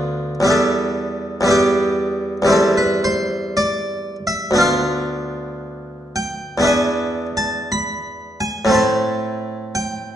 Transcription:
Already playing: D2 D3 B3 F4 B4
0.40 E2 G3
0.45 B3 E4
0.50 A4
1.41 E2 G3
1.46 B3 E4
1.51 G4
2.42 E2 G3
2.47 C4 E4
2.52 A4
2.77 B4
3.04 C5
3.57 D5
4.27 E5
4.51 D2 B3
4.56 D4 F4
4.61 F5
6.16 G5
6.58 E2 B3
6.62 D4 E4
6.67 G#5
7.37 A5
7.72 B5
8.40 G#5
8.65 A2 A3
8.69 C4 E4
8.74 A5
9.75 G5

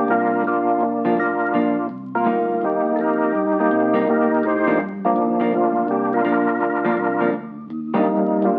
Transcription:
Already playing: A#3 G4
0.08 C2 D4 F4 A#4
0.44 A#1 A#3 D4 F4
0.81 F1 D4
1.05 F3 A#3 D4 F4
1.17 A1 D4 F4 A#4
1.54 A#1 F3 A#3 D4
1.89 C2
2.15 A#3 F4
2.25 D2 G3 A#3 D#4
2.62 D#2 A#3 D#4 G4
2.86 D#2
2.96 F2 A4
3.00 D#4 G4 A#4
3.35 G2
3.59 A#3 D#4 G4
3.71 C3
3.94 G3 A#3 D#4
4.08 A#2 D#4 G4 A#4
4.43 A2 D#4 G4 C5
4.67 F3 A#3 D4
4.80 G2
5.05 F3 A#3 D4
5.16 D#2
5.40 F3 A#3 D4
5.52 D2 A#3 D4 F4
5.88 C2 G4
6.13 D4 F4 A#4
6.25 A#1 F3 A#3 D4
6.60 D2
6.85 F3 A#3 D4
6.97 C2
7.21 F3 A#3 D4
7.33 D2
7.70 D#2
7.94 D#3 G3 A#3 D4 D#4
8.07 F2
8.42 G2 A#3 D4 F4

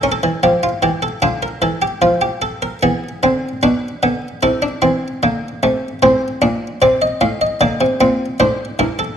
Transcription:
0.03 C#4 A#4
0.12 A4
0.23 E3
0.43 F3 G4
0.63 F4
0.82 E3 G4
1.02 A4
1.22 D3 D4 F4
1.43 A#4
1.62 E3 A4
1.82 G4
2.02 F3 F4
2.21 G4
2.42 A4
2.62 A#4
2.83 E3 B3 G#4
3.23 D3 C4
3.63 B2 D4 B4
4.03 D3 B3
4.43 C3 E4 A4
4.62 D4
4.82 E3 C4
5.23 D3 A#3
5.63 C3 A3
6.03 A2 C4 C5
6.42 A#2 D4
6.82 C3 C4 D5
7.02 D#5
7.21 A2 F5
7.41 D#5
7.61 D3 A#3 D5
7.81 C3
8.01 A#2 C4
8.40 A2 D4 C5
8.79 G2 E4 A#4
8.99 A4

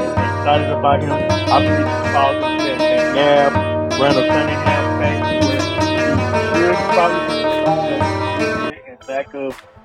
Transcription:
Already playing: D#2 A#2 B3
0.07 tabla te
0.15 D#2 A#2 A#3, tabla na, tabla ge
0.54 D#4, tabla tin, tabla ge
0.73 tabla na
0.92 tabla tin, tabla ge
1.10 D#4, tabla na
1.20 tabla ke
1.29 E4, tabla na, tabla ge
1.46 D#4, tabla te
1.59 tabla ge
1.66 A#3, tabla tin, tabla ge
1.86 B3, tabla na
2.04 A#3, tabla tin, tabla ge
2.22 D#4
2.41 D#4, tabla na
2.59 E4
2.79 D#4, tabla tin
2.97 A#3
3.16 B3, tabla tin
3.36 A#3
3.54 D#4, tabla na, tabla ge
3.90 E4, tabla te
4.02 tabla te
4.10 D#4, tabla ke
4.20 tabla te
4.29 A#3, tabla na, tabla ge
4.47 B3, tabla ge
4.66 D#2 A#2 A#3 D#4, tabla na, tabla ge
5.04 D#4, tabla tin, tabla ge
5.22 D#4, tabla na
5.31 tabla ke
5.40 D4, tabla tin, tabla ge
5.59 E4
5.78 D#4, tabla na, tabla ge
5.96 A#3, tabla te
6.14 B3, tabla tin, tabla ge
6.33 A3, tabla na
6.52 A#3, tabla tin, tabla ge
6.70 G3, tabla na
6.80 tabla ke
6.89 A3, tabla na
7.09 D#4
7.26 A#3, tabla tin
7.44 D#4, tabla na
7.63 D#3, tabla tin
7.82 D3 D#4
8.00 G3, tabla na, tabla ge
8.20 D#4
8.37 A3, tabla te
8.45 tabla te
8.55 D#4, tabla ke
8.64 tabla te

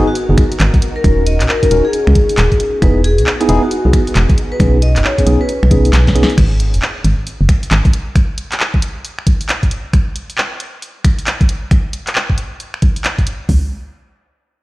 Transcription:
Already playing: B3 D#4 F#4 A#4
0.07 F#4
0.15 closed hi-hat
0.29 F#1 B3 D#4 F#4 G#4
0.38 finger snap, kick, closed hi-hat
0.52 closed hi-hat
0.60 G#1, clap, closed hi-hat
0.74 kick, closed hi-hat
0.82 C#4 D#4, closed hi-hat
0.96 A#4
1.04 D#1 C#4 D#4 F#4 A#4, finger snap, kick, closed hi-hat
1.26 D#5, closed hi-hat
1.40 A#1, clap, closed hi-hat
1.49 A#4, clap
1.63 C#4 D#4 F#4 A#4, kick, closed hi-hat
1.71 D#1 C#4 D#4 F#4 A#4, closed hi-hat
1.85 G#4
1.93 closed hi-hat
2.07 C#2, finger snap
2.15 kick, closed hi-hat
2.29 closed hi-hat
2.38 D#1, clap, closed hi-hat
2.52 kick, closed hi-hat
2.59 B3 D#4 F#4 G#4, closed hi-hat
2.82 E1 B3 D#4 E4 G#4 B4, finger snap, kick, closed hi-hat
3.04 G#4, closed hi-hat
3.18 B1, closed hi-hat
3.27 clap
3.41 B3 D#4 E4 G#4, closed hi-hat
3.49 E1 B3 D#4 E4 G#4, closed hi-hat
3.63 F#4
3.71 closed hi-hat
3.85 B1 B3 D#4 E4 G#4
3.93 finger snap, kick, closed hi-hat
4.07 closed hi-hat
4.16 E1, clap, closed hi-hat
4.29 kick, closed hi-hat
4.38 closed hi-hat
4.52 B4
4.60 B1 B3 C#4 D#4 G#4, finger snap, kick, closed hi-hat
4.82 D#5, closed hi-hat
4.96 F#1, clap, closed hi-hat
5.04 C#5, clap
5.18 B3 C#4 D#4 G#4, kick, closed hi-hat
5.26 B1 B3 C#4 D#4 G#4, closed hi-hat
5.41 B4
5.49 closed hi-hat
5.63 B1, finger snap
5.71 B3 C#4 D#4 G#4, kick, closed hi-hat
5.85 closed hi-hat
5.93 B1, snare, clap, closed hi-hat
6.07 kick, snare, closed hi-hat
6.15 B3 C#4 D#4 G#4, closed hi-hat
6.23 snare
6.30 closed hi-hat
6.38 G#1, finger snap, kick, closed hi-hat, crash
6.60 closed hi-hat
6.74 D#1, closed hi-hat
6.82 clap
7.04 G#1, closed hi-hat
7.27 closed hi-hat
7.41 F#1
7.49 finger snap, kick, closed hi-hat
7.63 closed hi-hat
7.71 G#1, clap, closed hi-hat
7.85 kick, closed hi-hat
7.93 closed hi-hat
8.15 finger snap, kick, closed hi-hat
8.38 closed hi-hat
8.52 clap, closed hi-hat
8.60 clap
8.74 kick
8.82 closed hi-hat
9.05 closed hi-hat
9.19 finger snap
9.27 kick, closed hi-hat
9.41 closed hi-hat
9.49 clap, closed hi-hat
9.63 kick, closed hi-hat
9.71 closed hi-hat
9.93 finger snap, kick, closed hi-hat
10.16 closed hi-hat
10.30 closed hi-hat
10.38 clap
10.60 closed hi-hat
10.82 closed hi-hat
11.04 finger snap, kick, closed hi-hat
11.19 closed hi-hat
11.27 clap, closed hi-hat
11.41 kick, closed hi-hat
11.49 closed hi-hat
11.71 finger snap, kick, closed hi-hat
11.93 closed hi-hat
12.07 clap, closed hi-hat
12.15 clap
12.30 kick
12.38 closed hi-hat
12.60 closed hi-hat
12.74 finger snap
12.82 kick, closed hi-hat
12.96 closed hi-hat
13.04 clap, closed hi-hat
13.18 kick, closed hi-hat
13.27 closed hi-hat
13.49 kick, floor tom, open hi-hat

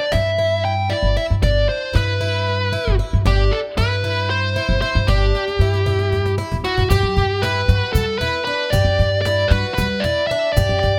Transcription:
0.00 D5
0.12 G2 E4 E5, cajon slap
0.39 E4, cajon slap
0.65 G5, cajon slap
0.90 E4 D5, cajon slap
1.03 G1
1.17 E4 E5, cajon slap
1.30 G2
1.43 G1 D4 D5, cajon bass
1.69 C5, cajon slap
1.93 G2 E4 B4, cajon slap
2.21 E4, cajon slap
2.48 cajon slap
2.73 E4, cajon slap
2.87 G1
2.99 E4, cajon slap
3.13 G2
3.25 G1 D4 G4, cajon bass
3.51 A4, cajon slap
3.77 G2 E4 B4, cajon slap
4.04 E4, cajon slap
4.30 C5, cajon slap
4.56 E4, cajon slap
4.69 G1
4.81 E4 C5, cajon slap
4.95 G2
5.08 G1 D4 G4, cajon bass
5.35 cajon slap
5.48 cajon slap
5.59 G2 E4, cajon slap
5.74 cajon slap
5.86 E4, cajon bass
5.99 cajon slap
6.12 cajon bass, cajon slap
6.26 cajon slap
6.38 E4, cajon slap
6.52 G1, cajon bass
6.64 E4 F#4, cajon slap
6.78 G2, cajon bass
6.90 G2 G4, cajon bass, shaker
7.03 F#2
7.17 G2, cajon bass
7.42 E4 B4, cajon slap, shaker
7.68 G2 F#4, cajon slap, shaker
7.93 G3 A4, cajon bass, shaker
8.18 E4 B4, cajon bass, shaker
8.44 D4 B4, cajon slap
8.70 G2 G4 D5, cajon bass, shaker
8.84 F#2
8.99 G2, cajon bass
9.21 D5, cajon slap, shaker
9.26 E4
9.48 G2 F#4 B4, shaker
9.74 B4, cajon bass, shaker
9.78 G3
10.00 E4 D5, cajon bass, shaker
10.27 E5, cajon slap
10.31 D4
10.53 D5
10.57 G2 G4, cajon bass, shaker
10.69 F#2
10.79 D5, cajon bass
10.83 G2

